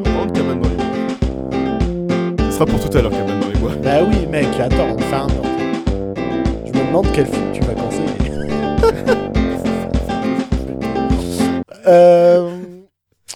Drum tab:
SD |--o-oo-oo-o-o-o-|-oo-oo-oo---o-o-|--o-oo-oo---o-o-|--o-oo-oo-o-o-o-|
BD |o---o---o---o---|o---o---o---o---|o---o---o---o---|o---o---o---o---|

SD |-oo-oo-oo-o-o-o-|
BD |o---o---o---o---|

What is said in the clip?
En parlant de cabane dans les bois, enfin bon, c'est pas grave. Ce sera pour tout à l'heure, cabane dans les bois. Bah oui, mec, attends, on fait un ordre quand même. Je me demande quel film tu vas conseiller. c'est le film que je conseille tout le temps. Euh,